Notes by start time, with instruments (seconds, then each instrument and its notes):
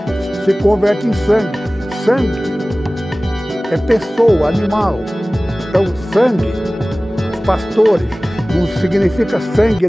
Already playing: analog synth pad F#5
0.06 analog synth pad D3 G3 B3, tine electric piano B3 D4 F#4 G4 D5, tonewheel organ G4 B4 F#5, kick, low conga, shaker
0.23 shaker
0.33 low conga, shaker
0.49 tonewheel organ G4 B4 F#5, shaker
0.60 kick, high bongo, shaker
0.86 tonewheel organ G4 B4 F#5, shaker
1.02 shaker
1.12 tonewheel organ G4 B4 F#5, kick, low conga, shaker
1.28 shaker
1.39 high bongo, low bongo, shaker
1.54 tonewheel organ G4 B4 F#5, cross-stick, shaker
1.65 kick, high bongo, shaker
1.80 low bongo, shaker
1.91 tonewheel organ G4 B4 F#5, cross-stick, shaker
2.07 shaker
2.17 tine electric piano B3 D4 F#4 G4 A4, tonewheel organ G4 B4 F#5, kick, low conga, shaker
2.33 shaker
2.44 low conga, shaker
2.59 tonewheel organ G4 B4 F#5, low bongo, shaker
2.70 kick, high bongo, shaker
2.86 mid tom
2.97 tonewheel organ G4 B4 F#5, shaker
3.12 kick, cross-stick, high bongo, shaker
3.23 tonewheel organ G4 B4 F#5, kick, low conga, shaker
3.38 shaker
3.49 tine electric piano B3 D4 F#4 G4 E5, high bongo, low bongo, shaker
3.64 tonewheel organ G4 B4 F#5, cross-stick, shaker
3.76 kick, high bongo, shaker
3.90 cross-stick, low bongo, shaker
4.02 tonewheel organ G4 B4 F#5, cross-stick, low bongo, shaker
4.17 cross-stick, shaker
4.28 log drum bass F#1, analog synth pad E3 F#3 A3, tine electric piano A3 E4 F#4 G#4 C#5, tonewheel organ G#4 A4 E5, kick, low conga, shaker
4.44 shaker
4.54 log drum bass F#1, low conga, shaker
4.70 tonewheel organ G#4 A4 E5, shaker
4.81 kick, high bongo, shaker
5.07 tonewheel organ G#4 A4 E5, shaker
5.23 shaker
5.33 log drum bass F#1, tonewheel organ G#4 A4 E5, kick, low conga, shaker
5.49 log drum bass A1, shaker
5.60 high bongo, low bongo, shaker
5.75 log drum bass F#1, tonewheel organ G#4 A4 E5, cross-stick, shaker
5.86 kick, high bongo, shaker
6.01 low bongo, shaker
6.12 tonewheel organ G#4 A4 E5, cross-stick, shaker
6.28 shaker
6.38 log drum bass F#1, tine electric piano A3 E4 F#4 G#4 C#5, tonewheel organ G#4 A4 E5, kick, low conga, shaker
6.54 shaker
6.65 low conga, shaker
6.80 log drum bass F#1, tonewheel organ G#4 A4 E5, shaker
6.92 kick, high bongo, shaker
7.18 log drum bass F#1, tonewheel organ G#4 A4 E5, shaker
7.33 cross-stick, shaker
7.44 tonewheel organ G#4 A4 E5, kick, low conga, shaker
7.59 shaker
7.70 high bongo, low bongo, shaker
7.86 tonewheel organ G#4 A4 E5, cross-stick, shaker
7.97 log drum bass A1, kick, high bongo, shaker
8.12 cross-stick, low bongo, shaker
8.23 log drum bass F#1, tonewheel organ G#4 A4 E5, cross-stick, shaker
8.38 log drum bass A1, cross-stick, shaker
8.49 log drum bass G1, analog synth pad D3 G3 B3 F#5, tine electric piano B3 D4 F#4 G4 D5, tonewheel organ G4 B4 F#5, kick, low conga, shaker
8.65 shaker
8.76 log drum bass G1, low conga, shaker
8.91 tonewheel organ G4 B4 F#5, shaker
9.02 kick, high bongo, shaker
9.28 tonewheel organ G4 B4 F#5, shaker
9.44 shaker
9.54 log drum bass G1, tonewheel organ G4 B4 F#5, kick, low conga, shaker
9.70 log drum bass A1, shaker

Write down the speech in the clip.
se converte em sangue. Sangue é pessoa, animal. Então, sangue, os pastores, não significa sangue